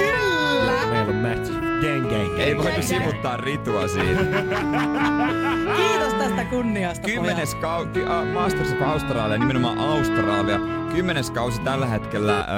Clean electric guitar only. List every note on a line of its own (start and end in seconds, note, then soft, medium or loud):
0.00 0.95 D3 medium
0.00 3.12 A4 medium
0.16 0.68 D4 medium
0.41 0.92 A3 medium
0.41 0.92 F#4 medium
0.69 0.92 D4 medium
0.95 1.49 A2 medium
0.95 2.03 E4 soft
1.24 2.01 C#4 medium
1.50 1.76 C#3 medium
2.04 2.57 E3 medium
2.04 2.30 E4 soft
2.32 3.08 E4 medium
2.58 2.85 F#3 medium
2.85 3.12 G#3 medium
3.12 3.65 A2 medium
3.12 4.17 C#5 medium
3.40 4.17 C#4 medium
3.66 3.92 B2 medium
3.93 4.19 C#3 medium
4.21 5.27 D3 medium
4.21 4.47 D4 soft
4.48 5.01 D4 medium
4.73 5.24 A3 medium
4.73 5.24 F#4 soft
5.02 5.24 D4 medium
5.27 6.34 A2 medium
5.27 5.54 C#4 medium
5.56 6.06 C#4 medium
5.81 6.32 A3 medium
5.81 6.60 E4 soft
6.07 6.31 C#4 medium
6.32 6.87 E3 medium
6.32 7.39 B4 medium
6.61 7.39 E4 medium
7.14 7.42 G#3 medium
7.41 8.49 A2 medium
7.41 8.47 C#5 medium
7.69 8.47 C#4 medium
7.94 8.46 A3 medium
8.23 8.50 E4 medium
8.49 9.57 D3 medium
8.49 8.75 A3 medium
8.76 9.54 A3 medium
9.02 9.29 C#3 medium
9.29 9.57 B2 medium
9.57 10.65 A2 medium
9.57 9.85 C#4 medium
9.86 10.39 C#4 medium
10.12 10.62 A3 medium
10.67 11.71 E3 medium
10.67 10.93 G#3 medium
11.20 11.70 G#3 medium
11.48 11.71 B4 medium
11.72 12.27 A2 medium
11.72 12.41 C#5 medium
12.02 12.41 C#4 medium
12.28 12.41 B2 medium